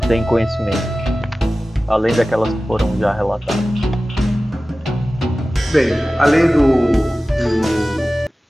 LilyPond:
<<
  \new Staff \with { instrumentName = "Harmonica" } { \time 4/4 \key b \phrygian \tempo 4 = 87 e''2 r2 | r1 | r8 e''2 d''16 a'16 b'8 d''8 | }
  \new Staff \with { instrumentName = "Overdriven electric guitar" } { \clef bass \time 4/4 \key b \phrygian <e, b,>4 <e, cis>8 <e, b,>8 <a, e>4 <a, e>8 <a, e>8 | <b, fis>4 <b, gis>8 <b, fis>8 <b, gis>4 <b, fis>8 <b, fis>8 | r1 | }
  \new Staff \with { instrumentName = "Picked electric bass" } { \clef bass \time 4/4 \key b \phrygian e,,8 e,,8 e,,8 g,,8 a,,8 a,,8 a,,8 c,8 | b,,8 b,,8 b,,8 b,,8 b,,8 dis,8 b,,8 dis,8 | e,,8 e,,8 e,,8 e,,8 e,,8 e,,8 e,,8 e,,8 | }
  \new DrumStaff \with { instrumentName = "Drums" } \drummode { \time 4/4 <hho bd>4 <hho sn>8 bd8 <hho bd>8 bd8 <hho sn>4 | <hho bd>4 <hho sn>8 bd8 <bd sn>8 tommh16 tommh16 toml8 tomfh16 tomfh16 | <cymc bd>4 <hho sn>8 bd8 <hho bd>8 bd8 <hho sn>4 | }
>>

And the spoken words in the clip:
tem conhecimento, além daquelas que foram já relatadas. Bem, além do, do